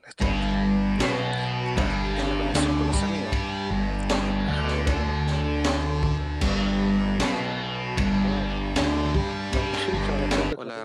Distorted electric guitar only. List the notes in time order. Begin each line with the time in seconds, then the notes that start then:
0.20 G2 G3
0.98 B2 B3
1.76 G2 G3
2.54 D3 D4
2.92 G3 G4
3.71 G2 G3
4.49 D3 D4
6.41 G2 G3
7.19 B2 B3
7.98 G2 G3
8.76 D3 D4
9.15 G3 G4
9.94 G2 G3